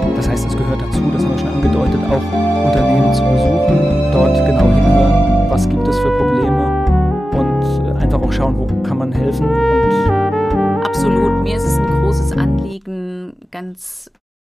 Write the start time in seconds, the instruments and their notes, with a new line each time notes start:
0.02 upright bass A#1, nylon-string guitar A#2 G#3 C#4 F4, violin section F4 A#4 G#5 C#6
0.25 upright bass A#1
0.50 nylon-string guitar G#3 C#4 F4
0.93 upright bass D#2, nylon-string guitar D#3 G3 C#4 F4, violin section C#5 G5 D#6
1.18 nylon-string guitar G3 C#4 F4
1.63 upright bass D#2, nylon-string guitar A3 D4 G4
1.84 upright bass F2, nylon-string guitar F3, violin section A4 D6
2.08 upright bass F2
2.32 nylon-string guitar A3 D4 G4, vibraphone F5
2.56 vibraphone D5
2.77 upright bass C2, nylon-string guitar C3
3.00 nylon-string guitar A3 D4 G4
3.26 vibraphone C5
3.45 upright bass F2, vibraphone D5
3.66 upright bass D2, nylon-string guitar D3 G3 C4, violin section C5 G5 E6
3.71 nylon-string guitar F4
3.90 upright bass D2
4.14 nylon-string guitar G3 C4 F4, vibraphone E5
4.59 upright bass G1, nylon-string guitar G2 F3 B3 D4, violin section B4 F5 D6
4.83 nylon-string guitar F3 B3 D4, vibraphone F5
5.27 upright bass G1
5.50 upright bass G1, nylon-string guitar G2 F#3 B3 D4
5.77 flugelhorn B4
6.19 upright bass D2, nylon-string guitar B3 D4
6.42 upright bass D2, nylon-string guitar D3, flugelhorn G4
6.87 upright bass D2, nylon-string guitar F#3 B3 D4, flugelhorn F#4
7.11 flugelhorn G#4
7.32 upright bass C#2, nylon-string guitar C#3 F3 B3 D#4
8.00 upright bass G#1, nylon-string guitar F3 B3 D#4
8.23 upright bass G#1, nylon-string guitar G#2
8.69 upright bass G2, nylon-string guitar F3 B3 D#4
9.15 upright bass C2, nylon-string guitar C3 D#3 A#3 D4
9.43 flugelhorn A#4
9.83 upright bass G2, nylon-string guitar D#3 A#3 D4
10.05 upright bass G2, nylon-string guitar G2, flugelhorn G4
10.32 flugelhorn A4
10.50 upright bass G2, nylon-string guitar D#3 A#3 D4
10.55 flugelhorn G4
10.77 flugelhorn A#4
10.95 upright bass F#1, nylon-string guitar F#2 E3 A#3 C#4
11.45 flugelhorn A#4
11.64 upright bass C#2, nylon-string guitar E3 A#3 C#4
11.87 upright bass C#2, nylon-string guitar C#3
12.33 upright bass C#2, nylon-string guitar E3 A#3 C#4